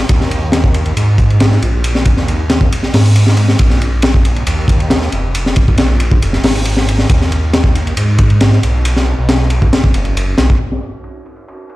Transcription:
0.09 0.93 D#2 medium
0.09 kick loud
0.09 ride medium
0.21 snare soft
0.31 ride medium
0.52 snare loud
0.52 ride medium
0.64 kick medium
0.74 ride medium
0.86 ride soft
0.97 1.59 G#2 medium
0.97 ride medium
1.18 kick medium
1.18 ride medium
1.30 ride soft
1.40 snare loud
1.40 ride medium
1.52 snare soft
1.62 2.13 A#1 medium
1.62 ride medium
1.84 ride medium
1.95 snare soft
2.05 kick medium
2.05 ride medium
2.17 2.68 D#2 medium
2.17 snare soft
2.28 ride medium
2.50 snare loud
2.50 ride medium
2.61 kick medium
2.72 ride medium
2.83 snare soft
2.93 3.56 G#2 loud
2.93 snare loud
2.93 open hi-hat medium
3.06 ride soft
3.16 ride medium
3.27 snare medium
3.37 ride medium
3.49 snare medium
3.59 4.43 A#1 loud
3.59 kick loud
3.59 ride medium
3.70 snare soft
3.81 ride medium
4.02 snare loud
4.02 ride medium
4.14 kick medium
4.25 ride medium
4.36 ride soft
4.47 5.09 D#2 medium
4.47 ride medium
4.68 kick medium
4.68 ride medium
4.80 ride soft
4.90 snare loud
4.90 ride medium
5.02 snare soft
5.12 5.64 F1 medium
5.12 ride medium
5.35 ride medium
5.46 snare soft
5.56 kick medium
5.56 ride medium
5.68 6.19 A#1 medium
5.68 kick medium
5.78 snare loud
5.78 ride medium
6.00 ride medium
6.11 kick medium
6.22 6.39 F1 loud
6.22 ride medium
6.33 snare soft
6.44 7.06 G#1 medium
6.44 snare loud
6.44 open hi-hat medium
6.55 ride soft
6.65 ride medium
6.77 snare medium
6.89 ride medium
6.98 snare soft
7.09 7.94 D#2 loud
7.09 kick loud
7.09 ride medium
7.21 snare soft
7.32 ride medium
7.53 snare loud
7.53 ride medium
7.64 kick loud
7.75 ride medium
7.87 ride soft
7.97 8.59 G#2 medium
7.97 ride medium
8.18 kick loud
8.18 ride medium
8.30 ride soft
8.41 snare loud
8.41 ride medium
8.52 snare soft
8.63 9.14 B1 medium
8.63 ride medium
8.85 ride medium
8.97 snare soft
9.18 9.69 B1 medium
9.29 snare loud
9.29 ride medium
9.50 ride medium
9.62 kick medium
9.73 snare loud
9.73 ride medium
9.84 kick medium
9.94 10.34 F#1 medium
9.94 ride medium
10.05 ride soft
10.17 ride medium
10.38 10.56 B1 loud
10.38 snare loud
10.38 ride medium
10.50 kick medium
10.60 ride medium
10.72 snare soft
10.81 ride medium
11.04 ride medium
11.26 ride medium
11.36 ride soft
11.48 ride medium
11.70 ride medium

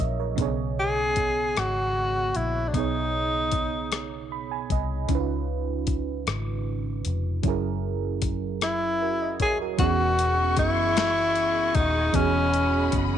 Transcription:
0.00 0.35 A#1 medium
0.00 0.33 F#3 medium
0.00 0.34 C#4 medium
0.00 0.35 E4 medium
0.00 0.35 G#4 medium
0.00 0.20 A#4 medium
0.00 0.20 C#5 medium
0.00 0.18 D#5 medium
0.00 0.40 E5 medium
0.20 0.56 A#4 soft
0.20 0.41 C#5 medium
0.36 1.52 B1 medium
0.36 2.68 C#3 medium
0.36 2.69 B3 medium
0.36 0.45 D4 soft
0.36 kick medium
0.36 closed hi-hat medium
0.41 2.71 G#4 medium
0.41 2.71 C#5 medium
0.45 2.73 D#5 medium
0.79 1.60 G#4 loud
1.16 kick medium
1.16 closed hi-hat medium
1.56 2.31 G#1 medium
1.56 2.38 F#4 medium
1.56 cross-stick loud
1.56 closed hi-hat soft
2.35 2.71 A#1 medium
2.35 2.70 E4 medium
2.35 closed hi-hat medium
2.68 2.75 D4 medium
2.73 4.66 B1 medium
2.73 5.04 B2 medium
2.73 5.05 B3 medium
2.73 4.31 D#4 medium
2.73 5.06 D#4 soft
2.73 kick medium
2.73 closed hi-hat medium
2.77 5.07 G#4 medium
2.77 5.08 C#5 medium
3.52 kick medium
3.52 closed hi-hat medium
3.92 cross-stick loud
3.92 closed hi-hat medium
4.32 4.49 B5 medium
4.51 4.69 G#5 medium
4.70 5.05 C2 medium
4.70 5.07 D#5 medium
4.70 kick medium
4.70 closed hi-hat medium
5.08 6.23 C#2 medium
5.08 7.40 C#3 medium
5.08 7.41 C#4 medium
5.08 7.41 D#4 medium
5.08 kick loud
5.08 closed hi-hat medium
5.13 5.17 E4 soft
5.13 7.43 B4 medium
5.20 7.46 F4 medium
5.87 kick medium
5.87 closed hi-hat medium
6.27 7.01 G#1 medium
6.27 cross-stick loud
6.27 closed hi-hat medium
7.05 7.41 F1 medium
7.05 closed hi-hat medium
7.43 9.40 F#1 medium
7.43 9.75 F#3 medium
7.43 9.76 C#4 medium
7.43 9.76 E4 medium
7.43 kick medium
7.43 closed hi-hat medium
7.48 9.00 G#4 medium
7.48 9.00 A#4 medium
8.22 kick medium
8.22 closed hi-hat medium
8.61 9.37 E4 medium
8.61 cross-stick loud
8.61 closed hi-hat medium
9.02 9.21 F#4 soft
9.02 9.20 A#4 medium
9.22 9.40 D#5 medium
9.40 9.76 D#1 medium
9.40 9.58 G#4 medium
9.40 9.59 A#4 medium
9.40 9.59 C#5 medium
9.40 kick medium
9.40 closed hi-hat medium
9.61 9.82 F#4 soft
9.61 9.98 A#4 medium
9.78 10.58 E1 loud
9.78 12.10 E3 medium
9.78 12.10 B3 medium
9.78 12.11 C#4 medium
9.78 10.54 F#4 loud
9.78 13.18 G#4 medium
9.78 13.18 D#5 medium
9.78 13.18 F#5 medium
9.78 12.12 C#6 medium
9.78 kick loud
9.78 closed hi-hat medium
9.82 12.12 F#4 medium
9.82 12.13 G#4 medium
9.82 12.12 D#5 medium
10.19 closed hi-hat medium
10.57 11.71 F#1 medium
10.57 11.77 E4 loud
10.57 kick medium
10.57 closed hi-hat medium
10.97 snare loud
10.97 closed hi-hat medium
11.35 closed hi-hat soft
11.75 12.11 D#1 medium
11.75 12.16 D#4 medium
11.75 kick medium
11.75 closed hi-hat soft
12.13 12.89 E1 medium
12.13 13.18 E3 medium
12.13 13.18 B3 medium
12.13 13.03 C#4 loud
12.13 13.18 C#4 medium
12.13 13.18 B5 medium
12.13 kick loud
12.13 closed hi-hat medium
12.17 13.18 F#4 medium
12.17 13.18 G#4 medium
12.17 13.18 D#5 medium
12.54 closed hi-hat medium
12.92 13.18 F#1 medium
12.92 kick medium
12.92 closed hi-hat medium

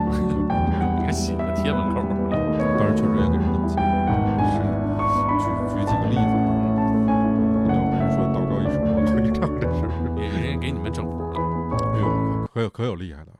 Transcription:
0.00 0.49 D2 soft
0.00 0.21 F#3 soft
0.00 0.15 D4 soft
0.00 0.55 A5 medium
0.07 0.31 F#4 soft
0.21 0.46 F#3 soft
0.36 0.51 D4 soft
0.50 2.27 E2 soft
0.50 0.81 G5 medium
0.68 0.92 G3 soft
0.81 1.06 B3 soft
0.81 1.42 F#5 medium
0.98 1.22 E4 soft
1.12 1.36 G3 soft
1.28 1.72 B3 soft
1.39 1.71 E5 medium
1.58 1.81 G3 soft
1.73 1.96 B3 soft
1.73 2.31 B4 medium
1.88 2.11 E4 soft
2.03 2.26 G3 soft
2.18 2.32 B3 soft
2.32 3.17 D#2 soft
2.32 2.60 D#5 medium
2.47 2.70 A3 soft
2.59 2.84 B3 soft
2.59 3.18 C#5 medium
2.75 2.98 F#4 soft
2.89 3.13 A3 soft
3.03 3.18 B3 soft
3.18 4.06 E2 soft
3.18 3.48 B4 medium
3.34 3.58 G3 soft
3.47 3.72 B3 soft
3.63 3.88 E4 soft
3.77 4.03 G3 soft
3.77 4.08 G5 medium
3.93 4.08 B3 soft
4.07 5.82 G#1 medium
4.07 4.38 F#5 medium
4.24 4.47 B3 soft
4.39 4.63 D4 soft
4.39 4.98 G#5 medium
4.55 4.78 E4 soft
4.69 4.92 B3 soft
4.84 5.29 D4 soft
4.99 5.28 C#6 medium
5.15 5.38 B3 soft
5.29 5.53 D4 soft
5.29 5.86 B5 medium
5.46 5.67 E4 soft
5.60 5.82 B3 soft
5.74 5.87 D4 soft
5.87 7.66 A1 medium
5.87 6.17 A5 medium
6.05 6.27 A3 soft
6.16 6.42 C#4 soft
6.16 6.78 F#5 medium
6.34 6.57 E4 soft
6.49 6.72 A3 soft
6.64 7.07 C#4 soft
6.78 7.07 A5 medium
6.94 7.17 A3 soft
7.08 7.32 C#4 soft
7.08 7.69 G#5 medium
7.24 7.48 E4 soft
7.38 7.63 A3 soft
7.55 7.70 C#4 soft
7.65 8.59 F#1 soft
7.65 8.00 F#5 medium
7.86 8.10 A3 soft
8.00 8.26 C#4 soft
8.00 8.64 E5 medium
8.18 8.42 F#4 soft
8.34 8.58 A3 soft
8.50 8.65 C#4 soft
8.65 9.63 D2 soft
8.65 8.97 D5 medium
8.83 9.08 A3 soft
8.97 9.24 D4 soft
8.97 9.66 C#5 medium
9.14 9.41 F#4 soft
9.32 9.59 A3 soft
9.48 9.65 D4 soft
9.62 11.66 E2 soft
9.62 11.36 B4 soft
9.83 10.11 E3 soft
10.00 10.28 B3 soft
10.17 10.46 G#4 soft
10.35 10.63 E3 soft
10.52 11.01 B3 soft
10.86 11.14 E3 soft
11.03 11.31 B3 soft
11.20 11.48 G#4 soft
11.36 11.65 E3 soft
11.36 11.69 B4 soft
11.36 11.71 B5 medium
11.55 11.72 B3 soft
11.71 12.04 A1 medium
11.71 12.03 C#5 soft
11.71 12.04 C#6 medium
12.03 12.46 E3 soft
12.03 12.46 C#4 soft
12.03 12.46 A4 soft
12.03 12.46 B4 soft
12.03 12.46 B5 medium

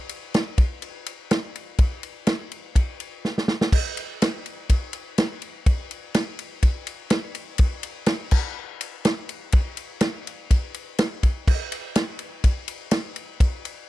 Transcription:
0.09 ride medium
0.34 snare loud
0.34 ride loud
0.58 kick loud
0.58 ride medium
0.82 ride loud
1.06 ride medium
1.31 snare loud
1.31 ride loud
1.55 ride medium
1.78 kick loud
1.78 ride loud
2.03 ride medium
2.27 snare loud
2.27 ride loud
2.52 ride medium
2.76 kick medium
2.76 ride medium
3.00 ride medium
3.25 snare medium
3.38 snare medium
3.48 snare medium
3.61 snare medium
3.72 kick loud
3.72 crash loud
3.97 ride medium
4.22 snare loud
4.22 ride loud
4.46 ride medium
4.69 kick medium
4.69 ride loud
4.93 ride medium
5.18 snare loud
5.18 ride loud
5.42 ride medium
5.66 kick loud
5.66 ride loud
5.91 ride medium
6.14 snare loud
6.14 ride loud
6.39 ride medium
6.63 kick medium
6.63 ride loud
6.87 ride medium
7.10 snare loud
7.10 ride loud
7.35 ride medium
7.58 kick loud
7.58 ride loud
7.83 ride medium
8.06 snare loud
8.06 ride loud
8.31 kick loud
8.31 crash loud
8.81 ride medium
9.05 snare loud
9.05 ride loud
9.29 ride medium
9.52 kick loud
9.52 ride loud
9.77 ride medium
10.01 snare loud
10.01 ride loud
10.27 ride medium
10.51 kick medium
10.51 ride loud
10.74 ride medium
10.98 snare loud
10.98 ride loud
11.23 kick medium
11.23 ride medium
11.47 kick loud
11.47 crash loud
11.72 ride medium
11.95 snare loud
11.95 ride loud
12.19 ride medium
12.44 kick medium
12.44 ride loud
12.68 ride medium
12.91 snare loud
12.91 ride loud
13.16 ride medium
13.40 kick loud
13.40 ride loud
13.65 ride medium

